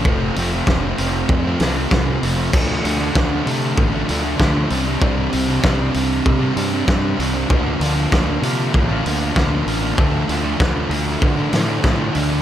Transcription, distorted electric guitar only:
\new Staff \with { instrumentName = "Distorted electric guitar" } { \time 4/4 \key d \minor \tempo 4 = 97 <f, c f a c'>8 <c f a c'>16 <f a c'>16 <f, c f a c'>8 <c f a c'>8. <f a c'>16 <c f a c'>16 <f a c'>16 <f, c f a c'>8 <c f a c'>16 <f a c'>16 | <d f a d'>8 <d f a d'>16 <f a d'>16 <d f a d'>8 <d f a d'>8. <f a d'>16 <d f a d'>16 <f a d'>16 <d f a d'>8 <c g c' d'>16 <g c' d'>16 | <c g c' d'>8 <c g c' d'>16 <g c' d'>16 <c g c' d'>8 <c g c' d'>8. <g c' d'>16 <c g c' d'>16 <g c' d'>16 <c g c' d'>8 <c g c' d'>16 <g c' d'>16 | <d f bes d'>8 <d f bes d'>16 <f bes d'>16 <d f bes d'>8 <d f bes d'>8. <f bes d'>16 <d f bes d'>16 <f bes d'>16 <d f bes d'>8 <d f bes d'>16 <f bes d'>16 |
<d f a d'>8 <d f a d'>16 <f a d'>16 <d f a d'>8 <d f a d'>8. <f a d'>16 <d f a d'>16 <f a d'>16 <d f a d'>8 <d f a d'>16 <f a d'>16 | }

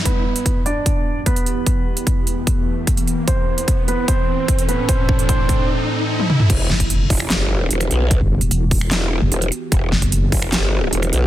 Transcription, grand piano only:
\new Staff \with { instrumentName = "Grand piano" } { \time 4/4 \key e \minor \tempo 4 = 149 <b b'>4. <d' d''>4. <b b'>4~ | <b b'>1 | <c' c''>4. <b b'>8 <c' c''>4. <b b'>8 | <c' c''>4 <c' c''>4 r2 |
r1 | r1 | r1 | }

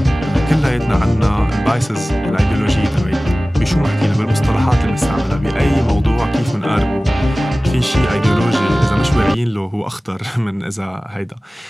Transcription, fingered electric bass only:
\new Staff \with { instrumentName = "Fingered electric bass" } { \clef bass \time 4/4 \key f \dorian \tempo 4 = 103 ees,16 r16 bes,,16 bes,,8. ees,8. bes,,8 r4 r16 | f,16 r16 f,16 d,8. f,8. f16 aes,8. aes,8 f,16 | ees,16 r16 bes,,16 bes,,8. ees,8. bes,,8 r4 r16 | f,,16 r8 c,8 r16 f,,16 r16 f,,16 r8 c,8. f,,8 | }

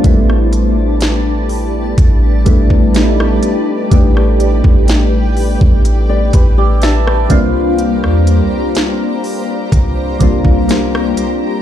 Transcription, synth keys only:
\new Staff \with { instrumentName = "Synth keys" } { \time 4/4 \key a \minor \tempo 4 = 62 << { r1 | r2 r8 b'16 d''16 <e'' a''>16 b'16 f''8 | r1 | } \\ { <g a b d' e'>4. r4 <g a b d' e'>8 <g a b d' dis' e'>8 r8 | <g a b d' g'>4. r2 <g bes c' d' f'>8~ | <g bes c' d' f'>4 r4. <g bes c' d' f'>8 <g bes c' d' f'>8 r8 | } >> }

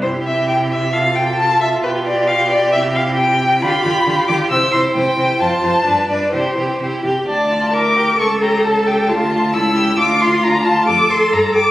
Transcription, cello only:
\new Staff \with { instrumentName = "Cello" } { \clef bass \time 2/4 \key c \major \tempo 4 = 134 c2~ | c2 | b,2 | c2 |
d8 d8 d8 d8 | c8 c8 c8 c8 | f,8 f,8 g,8 g,8 | c8 c8 c8 c8 |
\key d \minor d,2 | cis,2 | d,4 cis,4 | d,2 |
f,4 g,4 | }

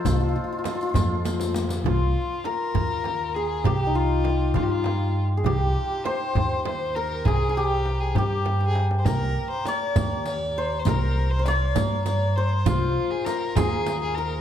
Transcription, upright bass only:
\new Staff \with { instrumentName = "Upright bass" } { \clef bass \time 6/8 \tempo 4. = 67 c,8 r4 f,4. | c,8 r4 ees,4. | c,4. g,4. | c,8 r4 ees,4. |
c,4. g,4. | c,8 r4 ees,4. | c,4. g,4. | c,8 r4 ees,4. | }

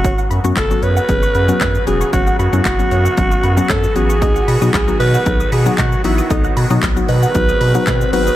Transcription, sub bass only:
\new Staff \with { instrumentName = "Sub bass" } { \clef bass \time 4/4 \key b \mixolydian \tempo 4 = 115 fis,,8 fis,16 fis,16 fis,,8 fis,8 fis,,8 fis,8 fis,8 e,,8 | fis,,8 fis,16 fis,16 fis,,8 fis,8 fis,,8 fis,8 fis,8 a,,8 | b,,8 b,16 b,16 b,,8 b,8 b,,8 b,8 b,8 a,,8 | b,,8 b,16 b,16 b,,8 b,8 b,,8 b,8 b,8 gis,,8 | }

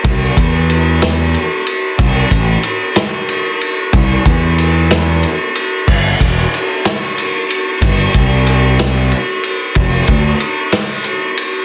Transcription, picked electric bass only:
\new Staff \with { instrumentName = "Picked electric bass" } { \clef bass \time 6/8 \key c \major \tempo 4. = 62 c,8 e,2 r8 | c,8 a,,8 r2 | c,8 e,2 r8 | g,,8 e,,8 r2 |
g,,8 c,2 r8 | f,,8 d,8 r2 | }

